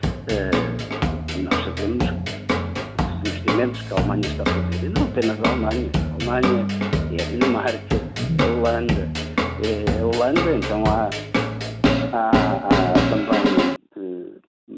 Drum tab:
CC |----------------|----------------|----------------|----------------|
HH |x-x-x-x-x-x-x-x-|x-x-x-x-x-x-x-o-|x-x-x-x-x-x-x-x-|x-x-x-x-x-x-x-x-|
SD |----r--r----r---|----r-r-----r---|----r-------r---|----r--r----r---|
BD |o-------o-------|o-------o-------|o-------o-------|o-------o-------|

CC |----------------|----------------|x--------x------|
HH |x-x-x-x-x-x-x-x-|x-x-x-x-x-x-x-x-|----------------|
SD |----r-------r---|----r-r-----r---|o---o--o-o--ooo-|
BD |o-------o-------|o-------o-------|o---o--o-o------|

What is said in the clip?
Uh, e nós sabemos os investimentos que a Alemanha está a fazer, e não apenas a Alemanha, é a Alemanha, é a Dinamarca, hum. é a Holanda, é a Holanda, então há, há, há também uh,